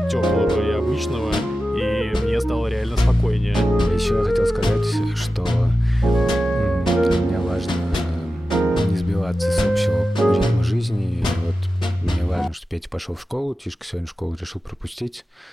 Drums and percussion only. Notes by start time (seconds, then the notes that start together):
0.23 snare
0.49 brush sweep, snare
1.32 snare, hi-hat pedal
2.14 brush sweep, snare
2.97 snare, hi-hat pedal
3.54 snare
3.79 brush sweep, snare
4.62 snare, hi-hat pedal
5.20 snare
5.45 brush sweep, snare
6.28 snare, hi-hat pedal
6.86 snare
7.11 brush sweep, snare
7.68 snare
7.94 snare, hi-hat pedal
8.50 snare
8.76 brush sweep, snare
9.58 snare, hi-hat pedal
10.15 snare
10.41 brush sweep, snare
11.24 snare, hi-hat pedal
11.81 snare
12.08 brush sweep, snare